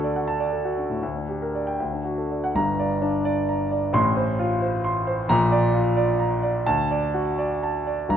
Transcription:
grand piano
Already playing: D2 D4 F#4 A4
0.04 D5
0.16 F#5
0.28 A5
0.40 D5
0.52 A4
0.65 F#4
0.77 D4
0.90 A2
1.03 D2
1.16 D4
1.29 G4
1.42 A#4
1.55 D5
1.67 G5
1.80 D2
1.93 D4
2.05 F#4
2.18 A4
2.31 D5
2.44 F#5
2.55 G1 G2 A#5
2.79 D5
3.02 D4
3.25 D5
3.49 A#5
3.72 D5
3.93 A1 A2 C6
4.17 C5
4.39 F4
4.62 C5
4.84 C6
5.07 C5
5.28 A#1 A#2 A#5
5.52 D5
5.74 F4
5.97 D5
6.20 A#5
6.43 D5
6.66 D2 A5
6.91 D5
7.14 F#4
7.38 D5
7.63 A5
7.87 D5
8.09 G1 G2 A#5

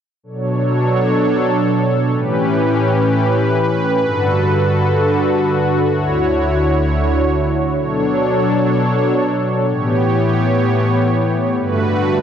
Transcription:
analog synth pad
0.23 B2 F#3 D4 A4 C#5
2.13 A2 E3 C#4 G4 B4
4.01 G2 D3 F#4 A4
5.90 D2 D3 E4 C#5
7.79 B2 F#3 D4 A4 C#5
9.68 A2 E3 B3 G4 C#5
11.58 G2 D3 A3 F#4 B4

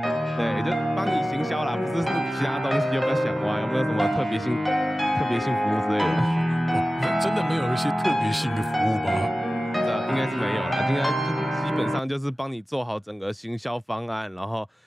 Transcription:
grand piano
0.03 D#2 D#5
0.38 A#2
0.72 D#3 F5
1.06 F#3 F#5
1.40 A#3
1.74 F#3
2.06 C2 G5
2.39 G2
2.71 C3 D#5
3.02 D#3 C5
3.37 G3
3.69 D#3
4.00 G#2 F5
4.34 D#3
4.65 C4 F#5
4.99 D#4 G#5
5.34 G#4
5.68 D#4
6.00 E2 B5
6.36 B2
6.68 E3 F#5
7.03 G#3 E5
7.37 B3
7.72 G#3
8.04 D#2 G#5
8.41 A#2
8.74 D#3 F#5
9.07 F#3 F5
9.43 A#3
9.74 F#3 D#5
10.09 C2
10.40 G2
10.72 C3 G5
11.04 D#3 C6
11.38 G3
11.71 D#3

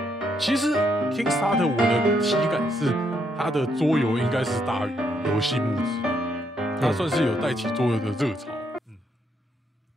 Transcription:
grand piano
Already playing: A#3 D5
0.21 G2 D#5
0.48 D5
0.74 G#2 D#4 D#5
1.01 C3
1.26 D3 D4 F5
1.52 A#2 G5
1.79 G#2 A#3 F5
2.05 B2 G#3
2.31 D#3 G3 D#5
2.59 A#2
2.86 F3 A3
3.12 D#3
3.40 D3
3.67 C3
3.92 A#2 A#3
4.19 G#2
4.46 G2 B3
4.72 C4
4.98 F2 D4
5.25 D3
5.51 C3 D#4
5.78 A#2
6.04 F2 D4 D5
6.57 G#2 C4
6.84 G2
7.12 F2 F4 C5
7.38 A2
7.64 A#2 D4 D5
7.92 C4
8.19 D4
8.47 D#4
8.74 F4

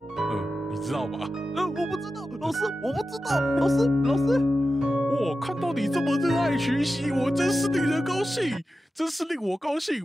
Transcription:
harp
Already playing: A#1 A#2 A#3 C#4 F#4 A#4 D#5 F5 F#5 A#5 F#6 A#6
0.09 C#6
0.16 G#1 G#2 B4 B5
0.94 G#3 D#4 G#4
1.34 D#5 D#6
1.76 G#5 G#6
2.54 F#5 F#6
3.22 F#6
3.29 C#2 C#3 F5 F6
4.04 G#3 C#4 G#4 D#5 D#6
4.81 B2 C#5 C#6
5.56 F3 C#4 G#4
5.93 G#5 G#6
6.28 A#1 A#2 A#5 A#6
7.03 F#3 C#4 F#4
7.40 G#5 G#6
7.76 B2 F#5 F#6
8.51 F#3 B3 D#4 G#5 G#6

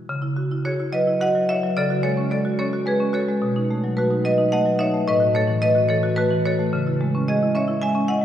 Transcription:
marimba
0.09 C#3
0.22 E4
0.36 F#4
0.51 E4
0.65 F#4 G#4 C#5
0.80 E4
0.92 F#3 B4 D#5
1.07 E4
1.21 F#4 D#5 F#5
1.35 F#3
1.49 E4 C#5 E5
1.63 F#3
1.77 C#3 A4 D5
1.90 F#4
2.03 G#3 A4 C#5
2.17 C#4
2.31 G#3 A4 D5
2.45 F#4
2.59 C#4 A4 C#5
2.73 F#4
2.86 G#3 G#4 B4
3.00 C#4
3.13 F#4 A4 C#5
3.29 G#3
3.42 B2
3.56 D#4
3.71 A3
3.84 F#3
3.97 A3 F#4 B4
4.10 D#4
4.25 F#3 B4 D#5
4.38 D#4
4.52 A3 D#5 F#5
4.66 F#3
4.79 D#4 C#5 E5
4.94 A3
5.08 A2 B4 D#5
5.20 F#4
5.35 A3 A4 C#5
5.47 E3
5.62 A3 B4 D#5
5.75 F#4
5.89 E3 A4 C#5
6.03 F#4
6.16 A3 F#4 B4
6.31 E3
6.46 F#4 A4 C#5
6.59 A3
6.73 C#3
6.87 E4
7.01 G#3
7.15 C#4
7.28 G#3 G#4 D#5
7.43 E4
7.55 C#4 C#5 E5
7.68 E4
7.82 G#3 E5 G#5
7.95 C#4
8.08 E4 D#5 F#5
8.21 G#3

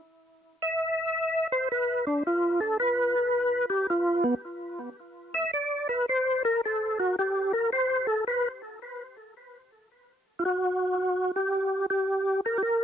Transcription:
tonewheel organ
0.62 E5
1.52 C5
1.72 B4
2.07 D4
2.27 F4
2.61 A4
2.80 B4
3.70 G4
3.90 F4
4.24 B3
5.34 E5
5.53 D5
5.89 B4
6.09 C5
6.45 A#4
6.65 A4
6.99 F#4
7.19 G4
7.53 A#4
7.72 C5
8.07 A4
8.27 B4
10.39 F4
10.45 F#4
11.36 G4
11.90 G4
12.46 A#4
12.58 G4
12.63 A#4

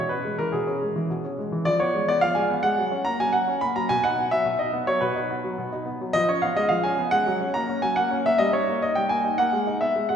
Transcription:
grand piano
Already playing: B2
0.09 C#4 B4
0.25 G#3
0.38 E3 A#4
0.52 B2 G#4
0.67 C#4
0.82 G#3
0.96 E3
1.10 B2
1.24 C#4
1.38 G#3
1.52 E3
1.65 F3 D5
1.80 B3 C#5
1.94 G#3
2.08 B3 D5
2.21 F3 F5
2.35 G#3 G#5
2.50 B3
2.63 G#3 F#5
2.78 F#3
2.92 C#4
3.05 A#3 A#5
3.20 F#3 G#5
3.33 F#3 F#5
3.48 C#4
3.61 A#3 B5
3.76 F#3 A#5
3.89 B2 G#5
4.04 D#4 F#5
4.18 B3
4.31 F#3 E5
4.45 B2
4.59 D#4 D#5
4.73 B3
4.87 F#3 C#5
5.01 B2 B4
5.16 D#4
5.30 B3
5.44 F#3
5.58 B2
5.72 D#4
5.86 B3
6.01 F#3
6.13 F3 D#5
6.29 C#4 C#5
6.42 B3 F5
6.56 G#3 D#5
6.69 F3 F5
6.84 C#4 G#5
6.98 B3
7.11 G#3 F#5
7.26 F#3
7.41 C#4
7.54 A#3 A#5
7.69 C#4
7.82 F#3 G#5
7.96 A#3 F#5
8.11 C#4
8.26 A#3 E5
8.38 G3 D#5
8.53 D#4 C#5
8.69 A#3
8.82 D#4 D#5
8.95 G3 G5
9.09 A#3 G#5
9.24 D#4
9.38 A#3 F#5
9.53 G#3
9.67 D#4
9.81 B3 E5
9.96 G#3
10.09 G#3 F#5

